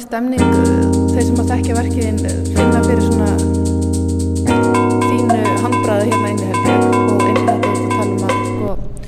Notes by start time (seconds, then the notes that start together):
0.37 F2 G#3 C4 D#4 G4, shaker
0.41 A#4
0.54 shaker
0.65 shaker
0.82 shaker
0.93 shaker
1.08 shaker
1.20 shaker
1.36 shaker
1.47 shaker
1.64 shaker
1.75 shaker
1.90 shaker
2.01 shaker
2.18 shaker
2.29 shaker
2.45 shaker
2.55 F2 G#3 C4 D#4 G4, shaker
2.60 A#4
2.72 shaker
2.83 shaker
3.00 shaker
3.11 shaker
3.26 shaker
3.39 shaker
3.54 shaker
3.65 shaker
3.82 shaker
3.93 shaker
4.09 shaker
4.20 shaker
4.36 shaker
4.46 G#2 B3 C#4 D#4 F#4, shaker
4.50 A#4
4.63 shaker
4.74 high agogo, shaker
4.90 shaker
5.01 high agogo, shaker
5.18 shaker
5.29 low woodblock, shaker
5.45 high agogo, shaker
5.57 shaker
5.72 high agogo, shaker
5.84 shaker
6.00 shaker
6.11 high agogo, shaker
6.27 shaker
6.38 shaker
6.54 high agogo, shaker
6.64 G#2 B3 C#4 D#4 F#4, shaker
6.69 A#4
6.81 shaker
6.93 high agogo, shaker
7.08 shaker
7.20 high agogo, shaker
7.36 cross-stick, shaker
7.48 low woodblock, shaker
7.63 cross-stick, high agogo, shaker
7.75 shaker
7.90 high agogo, shaker
8.02 shaker
8.18 shaker
8.29 cross-stick, high agogo, shaker
8.45 shaker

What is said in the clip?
stemning uh, þeir sem að þekkja verkiðin uh, finna fyrir svona þínu handbræði hérna inni held ég og eins og þetta þú ert að tala um að sko